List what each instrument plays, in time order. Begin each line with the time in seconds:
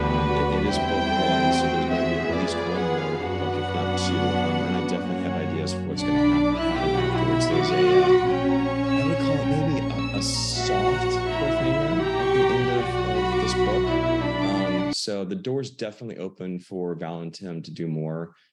Already playing: double bass section D2, viola section B3 D4, violin section F#4 B4, cello section G4
0.28 viola section A3, cello section F#4
0.69 double bass section E2, viola section G3 C4, violin section E4 C5 G5, cello section E4
1.11 cello section A4
1.47 viola section A3, violin section F#4, cello section G4
1.89 cello section G#4, violin section E5
2.30 double bass section F2, viola section B3 F4, violin section G#4 B4 D5
2.75 viola section F4, violin section F#5
2.99 violin section F5
3.21 double bass section F#2, viola section B3 D4, violin section F#4 B4 F#5, cello section F#4
5.06 double bass section F#2, viola section A#3 C#4, violin section F#4 C#5
5.95 double bass section B1, cello section D4, viola section D4, violin section D5 F#5
6.17 violin section B5
6.38 violin section D6
6.56 viola section E4, cello section E4, violin section E5 F#6
6.76 viola section G4, cello section G4, violin section G5 D6
6.95 viola section F#4, cello section F#4, violin section F#5 B5
7.14 viola section E4, cello section E4, violin section E5 F#5
7.34 violin section B5
7.52 viola section F#4, cello section F#4, violin section F#5 D6
7.73 violin section F#6
7.92 violin section D6
8.11 violin section B5
8.28 double bass section A#1, viola section C#4, cello section C#4, violin section C#5 G5
8.49 violin section A#5
8.67 violin section C#6
8.87 violin section E6
9.05 violin section C#6
9.25 violin section A#5
9.44 violin section G5
9.62 violin section A#5
9.82 violin section C#6
10.01 violin section E6
10.18 violin section C#6
10.37 violin section A#5
10.57 cello section F#4, viola section F#4, violin section E5 F#5
10.74 violin section F#5
10.91 violin section A#5
11.12 violin section C#6
11.31 viola section E4, cello section E4, violin section E5 A#5
11.49 violin section F#5
11.68 violin section E5
11.85 violin section F#5
12.02 cello section G4, viola section G4, violin section G5 A#5
12.21 violin section C#6
12.40 violin section A#5
12.58 violin section F#5
12.75 double bass section B1, viola section F#4, cello section F#4, violin section D5 F#5
12.96 violin section F#5
13.16 violin section B5
13.34 violin section D6
13.51 violin section B5
13.71 violin section F#5
13.87 viola section E4, cello section E4, violin section D5 E5
14.07 violin section F#5
14.23 viola section D4, cello section D4, violin section D5 B5
14.42 violin section D6
14.59 violin section B5
14.79 violin section F#5